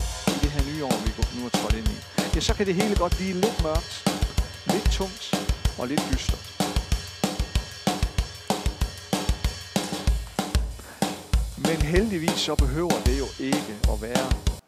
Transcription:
0.12 crash
0.27 snare, crash
0.43 kick, crash
0.59 kick, crash
0.75 crash
0.90 snare, crash
1.06 kick, crash
1.22 kick, crash
1.39 crash
1.54 snare, crash
1.70 kick, crash
1.86 kick, crash
2.02 crash
2.18 snare, crash
2.33 kick, crash
2.49 kick, crash
2.66 crash
2.80 snare, crash
2.96 kick, crash
3.11 kick, crash
3.27 crash
3.43 snare, crash
3.59 kick, crash
3.75 kick, crash
3.91 crash
4.06 snare, crash
4.21 kick, crash
4.37 kick, crash
4.54 crash
4.69 snare, crash
4.85 kick, crash
5.01 crash
5.17 crash
5.33 snare, crash
5.49 kick, crash
5.65 kick, crash
5.81 crash
5.97 snare, crash
6.13 kick, crash
6.29 kick, crash
6.44 crash
6.60 snare, crash
6.76 kick, crash
6.92 kick, crash
7.07 crash
7.23 snare, crash
7.39 kick, crash
7.55 kick, crash
7.71 crash
7.87 snare, crash
8.03 kick, crash
8.18 kick, crash
8.35 crash
8.50 snare, crash
8.66 kick, crash
8.81 kick, crash
8.97 crash
9.13 snare, crash
9.29 kick, crash
9.44 kick, crash
9.61 crash
9.76 snare, crash
9.92 snare
10.07 kick, open hi-hat
10.39 snare, open hi-hat
10.55 kick
10.71 open hi-hat
11.02 snare, open hi-hat
11.33 kick, open hi-hat
11.64 snare, open hi-hat
11.81 kick
11.96 kick, open hi-hat
12.28 snare, open hi-hat
12.59 kick, open hi-hat
12.90 snare, open hi-hat
13.06 kick, crash
13.52 snare, open hi-hat
13.83 kick, open hi-hat
14.15 snare, open hi-hat
14.31 kick
14.46 kick, open hi-hat

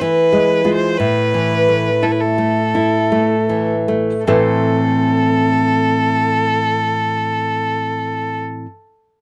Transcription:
0.00 E3 B4
0.33 G#3
0.64 G#3 F4
0.75 C5
0.98 A2 B4
1.34 E3
1.68 A3
2.03 E4 A4
2.12 B4
2.20 A4
2.38 A3
2.75 E4
3.12 A3
3.49 E3
3.88 A3
4.26 A2 E3 C4 E4 A4 C5

